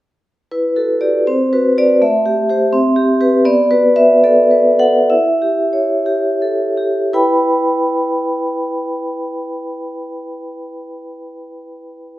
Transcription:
vibraphone
0.51 E4 B4
0.76 F#4 A4
1.01 F#4 G4 D5
1.27 C4 C5
1.53 F#4 B4
1.78 F#4 B4 D5
2.02 A3 E5
2.26 G4
2.49 G4 C5
2.73 C4
2.96 G4
3.21 G4 B4
3.45 B3 D5
3.71 F#4 B4
3.96 B4 E5
4.24 A4 D5
4.51 B4
4.79 A4 F#5
5.10 E4 E5
5.42 G4
5.73 C#5
6.06 G4
6.42 A4
6.77 G4
7.13 E4 B4 G5 B5

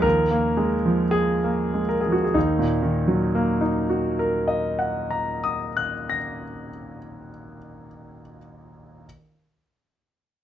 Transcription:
grand piano
Already playing: F3
0.02 D#2 A#4
0.31 A#3
0.57 G#3
0.85 F3
1.11 G#4
1.44 A#3
1.74 G#3
1.89 A#4
2.01 G#4
2.06 F3
2.12 F#4
2.24 G#4
2.34 D#2 D#4
2.59 A#2
2.83 D#3
3.08 F#3
3.35 A#3
3.61 D#4
3.90 F#4
4.19 A#4
4.48 D#5
4.79 F#5
5.11 A#5
5.44 D#6
5.77 F#6
6.09 A#6

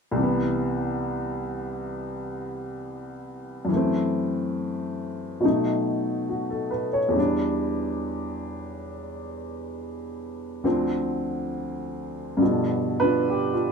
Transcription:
upright piano
0.12 C2 C3
0.19 E3 B3
3.65 F#2 E3
3.72 A3
3.76 C4
5.40 B2 F#3 A3
5.45 D#4
6.29 F#4
6.50 A4
6.71 B4
6.93 C#5
7.08 E2 E3
7.16 G3 D4
10.64 D2 D3 F3 C4
12.37 G2 D3 F3
12.42 B2
13.00 D4 F4 B4
13.30 G4
13.53 F4

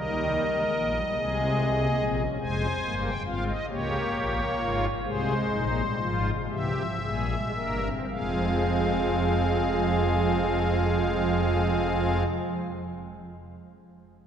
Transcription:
pipe organ
Already playing: D#2 D#3 G3 A#4 D#5
0.54 G#3
0.74 A#1 A#2 A#3
0.95 G3
1.16 C2 C3 G#3 G#4
1.77 A#3
1.99 A#1 A#2 C4
2.19 C#4
2.40 F1 F2 G#3 C5 G#5
2.83 G1 G2 A#3
3.04 G5
3.25 G#1 G#2 C4 F4 F5
3.47 D#5
3.69 C#2 C#3 A#3 G4 C#5
4.13 A#1 A#2
4.58 G#1 G#2 F4
5.04 C2 C3 G#3 G#4 C5
5.51 A#1 A#2 D#4
5.76 G3
6.00 G#1 G#2 F3 F4
6.25 G#3
6.50 C2 C3 E3 G4 E5
6.76 F3
7.02 A#1 A#2 G3 G#4
7.28 G#3
7.55 G1 G2 A#3 A#4
7.82 C4
8.10 F1 F2 F3 G#3 C4 G#4 F5

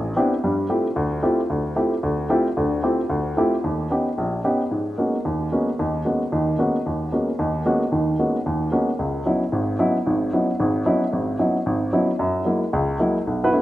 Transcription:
grand piano
Already playing: A1
0.16 B3 C4 D4 E4 G4
0.44 G2 G3
0.69 A3 C4 E4 F4 G4
0.96 D2
1.23 A3 C4 E4 F4 G4
1.50 D2
1.76 A3 C4 E4 F4 G4
2.03 D2
2.29 A3 C4 E4 F4 G4
2.57 D2 D3
2.83 A3 C4 E4 F4 G4
3.10 D2
3.37 A3 C4 E4 F4 G4
3.64 D#2
3.90 B3 C#4 D#4 G4
4.18 A#1
4.44 B3 C#4 D#4 G4
4.71 G#2
4.98 G#3 A#3 B3 C#4 F#4
5.25 D#2
5.52 G#3 A#3 B3 C#4 F#4
5.79 D#2 D#3
6.05 G#3 A#3 B3 C#4 F#4
6.32 D#2 D#3
6.59 G#3 A#3 B3 C#4 F#4
6.86 D#2
7.12 G#3 A#3 B3 C#4 F#4
7.39 D#2 D#3
7.66 G#3 A#3 B3 C#4 F#4
7.92 D#2 D#3
8.19 G#3 A#3 B3 C#4 F#4
8.46 D#2
8.72 G#3 A#3 B3 C#4 F#4
8.99 C#2
9.25 F#3 B3 C#4 D#4 E4
9.52 G#1 G#2
9.79 F#3 B3 C#4 D#4 E4
10.06 G#1 G#2
10.33 F#3 B3 C#4 D#4 E4
10.60 G#1 G#2
10.86 F#3 B3 C#4 D#4 E4
11.13 G#1 G#2
11.39 F#3 B3 C#4 D#4 E4
11.66 G#1
11.93 F#3 B3 C#4 D#4 E4
12.19 F#2
12.45 F#3 G#3 A#3 E4
12.73 C#2
12.99 F#3 G#3 A#3 E4
13.27 B1
13.44 B3 E4 F#4 B4
13.53 A3 B3 C#4 E4

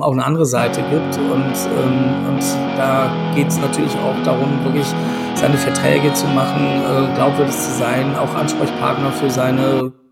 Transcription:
overdriven electric guitar
0.57 F#2 C#3 F#3 A#3 C#4 F#4
1.16 F#2 C#3 F#3 A#3 C#4 F#4
1.46 F#2 C#3 F#3 A#3 C#4 F#4
1.76 F#2 C#3 F#3 A#3 C#4 F#4
2.36 F#2 C#3 F#3 A#3 C#4 F#4
2.66 F#2 C#3 F#3 A#3 C#4 F#4
2.96 E2 B2 E3 G#3 B3 G#4
3.56 E2 B2 E3 G#3 B3 G#4
3.85 E2 B2 E3 G#3 B3 G#4
4.15 E2 B2 E3 G#3 B3 G#4
4.75 E2 B2 E3 G#3 B3 G#4
5.06 E2 B2 E3 G#3 B3 G#4
5.36 F#2 C#3 F#3 A#3 C#4 F#4
5.52 G#4
5.83 A#4
5.96 F#2 C#3 F#3 A#3 C#4 F#4
6.26 F#2 C#3 F#3 A#3 C#4 F#4
6.57 F#2 C#3 F#3 A#3 C#4 F#4
7.17 F#2 C#3 F#3 A#3 C#4 F#4
7.47 D#3 A#3 D#4 F#4
7.77 D#3 A#3 D#4 F#4
8.37 D#3 A#3 D#4 F#4
8.66 D#3 A#3 D#4 F#4
8.96 D#3 A#3 D#4 F#4
9.57 D#3 A#3 D#4 F#4

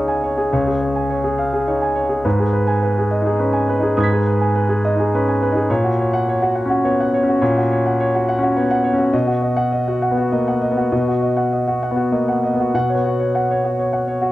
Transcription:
grand piano
Already playing: C#2 D#4 G#4 C#5 F5 G#5
0.08 G#5
0.23 C#5
0.38 G#4
0.53 C#2 C#5
0.67 G#4
0.82 C#5
0.96 G#5
1.10 C#5
1.24 G#4
1.38 F5
1.53 G#4
1.67 D#4 C#5
1.82 G#5
1.95 C#5
2.09 G#4
2.24 G#2 B4
2.39 G#4
2.53 B4
2.67 G#5
2.83 B4
2.98 G#4
3.11 D#5
3.22 D#4
3.26 G#4
3.39 C#4 B4
3.53 G#5
3.69 B4
3.79 D#4 G#4
3.97 G#2 B4 D#6 G#6
4.03 B6
4.12 G#4
4.27 B4
4.41 G#5
4.55 B4
4.69 G#4
4.85 D#5
4.95 D#4
4.99 G#4
5.14 C#4 B4
5.28 G#5
5.42 B4
5.52 D#4
5.56 G#4
5.70 A#2 C#5
5.84 F#4
5.99 C#5
6.13 F#5
6.29 C#5
6.42 F#4
6.55 F#5
6.66 C#4
6.70 F#4
6.84 B3 C#5
7.00 F#5
7.14 C#5
7.23 C#4
7.29 F#4
7.41 A#2 C#5
7.57 F#4
7.71 C#5
7.86 F#5
8.00 C#5
8.15 F#4
8.29 F#5
8.39 C#4
8.43 F#4
8.56 B3 C#5
8.71 F#5
8.84 C#5
8.93 C#4
8.98 F#4
9.13 B2 D#5
9.27 F#4
9.42 D#5
9.57 F#5
9.72 D#5
9.88 F#4
10.02 F#5
10.11 B3
10.17 F#4
10.32 A#3 D#5
10.48 F#5
10.62 D#5
10.72 B3
10.77 F#4
10.92 B2 D#5
11.08 F#4
11.22 D#5
11.37 F#5
11.53 D#5
11.68 F#4
11.83 F#5
11.91 B3
11.96 F#4
12.12 A#3 D#5
12.28 F#5
12.44 D#5
12.54 B3
12.60 F#4
12.74 B2 F#5
12.90 C#5
12.95 B3
13.04 F#4
13.20 C#5
13.35 F#5
13.51 C#5
13.64 F#4
13.79 C#5
13.93 F#5
14.08 C#5
14.22 F#4

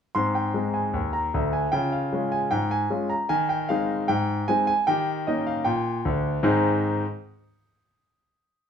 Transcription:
grand piano
0.15 G#2 C4 C6
0.35 G5
0.54 G#3 C4 D#4
0.74 G#5
0.94 D#2
1.13 A#5
1.34 D2 D3
1.53 G#5
1.72 C#3 F4 G5
1.92 F5
2.13 G#3 C#4 F4
2.32 G#5
2.51 G#2 G5
2.71 G#5
2.90 G#3 C#4 F4
3.10 A#5
3.29 D#3 G#5
3.49 G5
3.69 G#3 C4 D#4 F5
4.08 G#2 G5
4.48 G#3 C4 D#4 G#5
4.67 G#5
4.87 D#3 G4 G5
5.27 A#3 C#4 D#4 D#5
5.47 F5
5.65 A#2 G5
6.05 D2 D3
6.43 G#2 D#3 C4 D#4 G#4 C5 G#5

